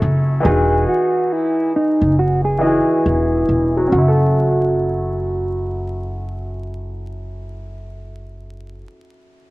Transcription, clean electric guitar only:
0.46 G#4
0.89 F#4
1.32 E4
1.76 D#4
2.19 F#4
2.45 G#4
2.63 E4
3.93 F#4

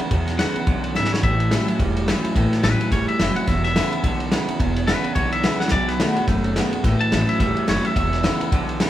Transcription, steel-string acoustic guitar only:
0.00 B3 E4
0.11 E2
0.39 D3 G#3 B3 E4
0.56 B3 E4
0.67 F#2
0.95 G#2
1.24 A2
1.52 E3 G3 C#4 E4
1.69 C#4 E4
1.80 E2
2.08 E3 G3 C#4 E4
2.24 C#4 E4
2.36 A2
2.63 E3 G3 C#4 E4
2.80 C#4 E4
3.19 E3 G3 C#4 E4
3.36 C#4 E4
3.49 E2
3.76 D3 G#3 B3 E4
3.92 B3 E4
4.04 B2
4.32 D3 G#3 B3 E4
4.48 B3 E4
4.60 E2
4.88 D3 G#3 B3 E4
5.03 B3 E4
5.15 B2
5.43 D3 G#3 B3 E4
5.60 B3 E4
5.71 B2
6.00 D#3 A3 B3 F#4
6.17 B3 F#4
6.29 F#2
6.56 D#3 A3 B3 F#4
6.73 B3 F#4
6.85 A2
7.12 E3 C#4 E4
7.41 E2
7.67 E3 G3 C#4 E4
7.85 C#4 E4
7.97 E2
8.24 D3 G#3 B3 E4
8.40 B3 E4
8.52 B2
8.80 D3 G#3 B3 E4

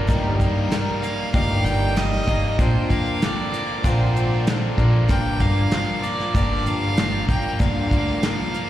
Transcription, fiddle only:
0.09 A#4
0.39 A#4
1.02 F5
1.33 F5
1.64 G5
1.98 D#5
2.60 C5
2.89 F5
3.23 D5
3.88 C5
5.09 G5
5.41 F5
6.02 D5
6.67 F5
7.28 G5
7.60 F5

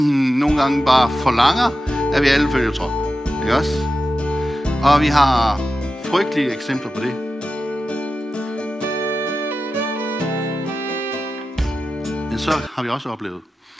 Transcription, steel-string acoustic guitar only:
0.48 D3 A3 D4 F#4 A4
0.94 A3 D4 F#4 A4
1.18 D4 F#4 A4
1.41 A3 D4 F#4 A4
1.64 D4 F#4 A4
1.87 D3 A3 D4 F#4 A4
2.33 A3 D4 F#4 A4
2.56 D4 F#4 A4
2.79 A3 D4 F#4 A4
3.03 D4 F#4 A4
3.26 D3 A3 D4 F#4 A4
3.72 A3 D4 F#4 A4
4.18 A3 D4 F#4 A4
4.65 C3 E3 G3 C4 E4 C5
5.11 G3 C4 E4 C5
5.35 G3 C4 E4 C5
5.57 G3 C4 E4 C5
5.81 G3 C4 E4 C5
6.04 D3 A3 D4 F#4 D5
6.49 A3 D4 F#4 D5
6.73 D4 F#4 D5
6.95 A3 D4 F#4 D5
7.41 D3 A3 D4 F#4 D5
7.88 A3 D4 F#4 D5
8.34 A3 D4 F#4 D5
8.58 D4 F#4 D5
8.80 D3 A3 D4 F#4 D5
9.27 A3 D4 F#4 D5
9.74 A3 D4 F#4 D5
10.19 C3 E3 G3 C4 E4 C5
10.66 G3 C4 E4 C5
10.88 G3 C4 E4 C5
11.11 G3 C4 E4 C5
11.58 D3 A3 D4 F#4 D5
12.04 A3 D4 F#4 D5
12.51 A3 D4 F#4 D5

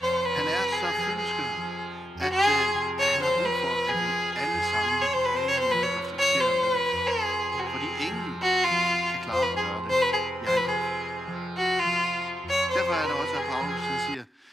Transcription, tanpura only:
Already playing: F2 C3 F3
0.37 C3
0.97 F3
1.56 F3
2.15 F2
2.75 C3
3.34 F3
3.94 F3
4.53 F2
5.15 C3
5.73 F3
6.32 F3
6.92 F2
7.53 C3
8.11 F3
8.70 F3
9.31 F2
9.89 C3
10.47 F3
10.66 C3
11.27 F3
11.85 F3
12.43 F2
13.03 C3
13.61 F3

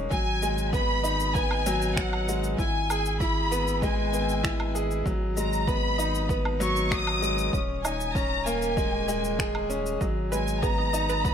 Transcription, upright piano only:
Already playing: G#3 A#3 C#4 D#4
0.10 F#3
0.42 G#3
0.73 B3
1.03 D#4
1.35 B3
1.66 F#3
1.98 F#3
2.28 G#3
2.59 E4
2.90 G#4
3.21 E4
3.51 B3
3.83 G#3
4.13 B3
4.43 E4
4.75 G#4
5.06 F#3
5.37 G#3
5.68 B3
5.98 D#4
6.29 B3
6.60 F#3
6.92 F#3
7.22 G#3
7.53 C#4
7.84 D#4
8.15 C#4
8.46 A#3
8.77 G#3
9.08 G#3
9.39 G#4
9.70 C#4
10.01 F#3
10.32 G#3
10.62 B3
10.93 D#4
11.25 B3

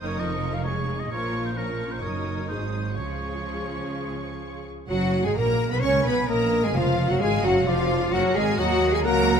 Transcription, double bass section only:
Already playing: F#1
0.18 F1
1.10 A#1
2.02 F#1
2.50 G#1
2.98 C#2
4.89 F#1
5.25 G#1
5.37 A#1
5.72 B1
5.83 C#2
6.06 B1
6.29 A#1
6.64 G#1
6.76 F1
7.10 F#1
7.21 G#1
7.44 F#1
7.66 F1
8.12 F#1
8.35 G#1
8.58 D#2
9.04 C#2

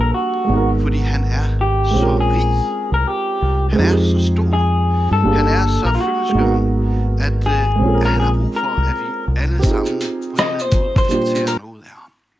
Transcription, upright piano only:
Already playing: G3 A#3 D4 A4 F5
0.45 G#3 B3
0.51 D#4 F#5
0.56 A#4
1.91 G#3 C4
1.97 C#4 F4
2.02 A#4
3.73 G#3 C4
3.78 D#4 F4
3.84 G4
3.91 G#4
5.22 G3 A#3 D4
5.26 G#4 F5
5.34 A4
6.29 G#3 A#3
6.35 B3 D#4 F#4
6.41 A#4
7.76 G#3 C4
7.81 C#4 F4
7.88 A4
7.94 A#4
9.59 C4 G4
9.65 D#4 F4
9.71 G#4
11.08 A#2 G3 D4
11.12 F4 G4

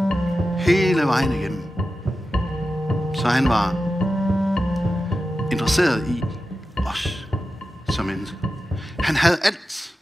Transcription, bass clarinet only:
Already playing: G3
0.13 F3
0.70 D#3
2.35 D#3
2.41 F3
2.48 D#3
3.45 F3
4.02 G3
4.57 F3
5.05 F3
5.11 D#3

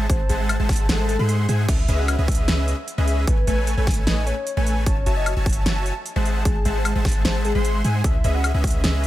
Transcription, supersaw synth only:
0.10 G#3 G#4 C5 E5 F#5 A5
0.29 G#3 G#4 C5 E5 F#5 A5
0.59 G#3 G#4 C5 E5 F#5 A5
0.89 G#3 G#4 C5 E5 F#5 A5
1.19 G#3 G#4 C5 E5 F#5 C6
1.49 G#3 G#4 C5 E5 F#5 G#5
1.69 C#4 G#4 B4 D#5 E5
1.88 C#4 G#4 B4 D#5 E5
2.18 C#4 G#4 B4 D#5 E5
2.48 C#4 G#4 B4 D#5 E5
2.98 C#4 G#4 B4 D#5 E5
3.27 A3 A4 B4 C#5 G#5
3.47 A3 A4 B4 C#5 G#5
3.77 A3 A4 B4 C#5 G#5
4.07 A3 A4 B4 C#5 G#5
4.57 A3 A4 B4 C#5 G#5
4.86 F#4 C#5 E5 G#5 A5
5.06 F#4 C#5 E5 G#5 A5
5.36 F#4 C#5 E5 G#5 A5
5.66 F#4 C#5 E5 G#5 A5
6.16 G#3 G#4 C5 E5 F#5 A5
6.45 G#3 G#4 C5 E5 F#5 A5
6.65 G#3 G#4 C5 E5 F#5 A5
6.95 G#3 G#4 C5 E5 F#5 A5
7.25 G#3 G#4 C5 E5 F#5 A5
7.55 G#3 G#4 C5 E5 F#5 C6
7.84 G#3 G#4 C5 E5 F#5 G#5
8.04 C#4 G#4 B4 D#5 E5
8.24 C#4 G#4 B4 D#5 E5
8.54 C#4 G#4 B4 D#5 E5
8.84 C#4 G#4 B4 D#5 E5

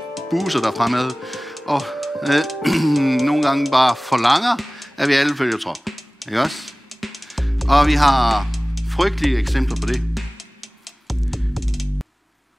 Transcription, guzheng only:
Already playing: G4 A4 C5 D5
0.17 E4
0.40 G4
0.75 A4
0.98 A#4
1.22 C5
1.33 C5
1.80 D5
2.15 C5
2.26 G4
2.61 A4
2.96 D5
3.19 C5
3.43 E5

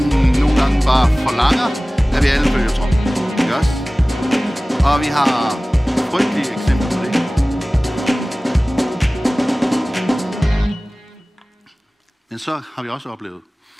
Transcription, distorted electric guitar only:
0.34 F#4
0.48 C4
0.58 G#3
1.18 C4
1.28 F#4
1.64 F#4
2.45 G#3
2.82 G#3
2.92 G#3
3.16 F#3
3.29 G#3
3.52 G#4
3.62 C#4
4.09 F#4
4.22 C4
4.32 G#3
4.93 C4
5.03 F#4
5.40 F#4
6.20 G#3
6.57 G#3
6.67 G#3
6.91 F#3
7.04 G#3
7.28 G#4
7.38 C#4
7.85 F#4
7.98 C4
8.08 G#3
8.68 C4
8.78 F#4
9.15 F#4
9.72 D#4
9.85 D#4
9.95 F#3
10.09 C4
10.19 F#3
10.32 G#3
10.42 G#3

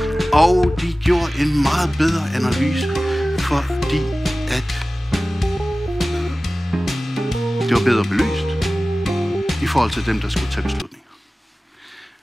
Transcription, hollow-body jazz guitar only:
Already playing: D#3 A3 D4
1.65 G#3 D4 G4
2.95 D#3 C#4 G4 C5
3.82 D#3 C#4 G4 C5
5.12 G#3 D4 G4
6.73 F3 C4 D#4 G#4
7.17 G#3 D4 G4
8.18 D#3 C#4 G4 C5
9.06 D#3 C#4 G4 C5
10.65 G#3 D4 G4

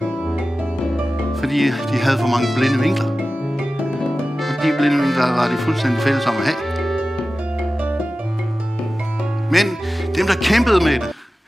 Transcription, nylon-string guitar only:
0.00 E3 G3 C#4 E4
0.39 muted nylon-string guitar stroke
0.59 G3 C#4 E4
0.80 E3 G3 C#4 E4
0.99 G3 C#4 E4
1.18 D3 A3 C4 F4
1.59 D3 A3 C4 F4
1.99 muted nylon-string guitar stroke
2.19 A3 C4 F4
2.39 D3 A3 C4 F4
2.58 A3 C4 F4
2.78 E3 G3 C#4 E4
3.18 E3 G3 C#4 E4
3.59 muted nylon-string guitar stroke
3.79 G3 C#4 E4
3.99 E3 G3 C#4 E4
4.19 G3 C#4 E4
10.80 D3 A3 C4 F4

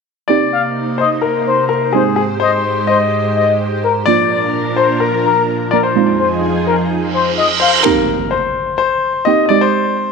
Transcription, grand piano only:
0.28 D5
0.98 C5
1.22 A#4
1.69 A#4
1.93 G#4
2.16 G#4
2.40 C5
2.87 D#5
4.06 D5
4.76 C5
5.00 A#4
5.71 D5
5.83 C5
7.60 C5
7.83 A#4
8.31 C5
8.78 C5
9.25 D#5
9.46 D5 D#5
9.61 C5

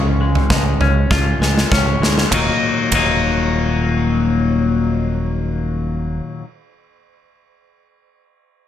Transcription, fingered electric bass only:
Already playing: C#2
0.50 C#2
0.80 C#2
1.11 C#2
1.40 C#2
1.72 C#2
2.00 D2
2.31 D#1
2.92 D#1

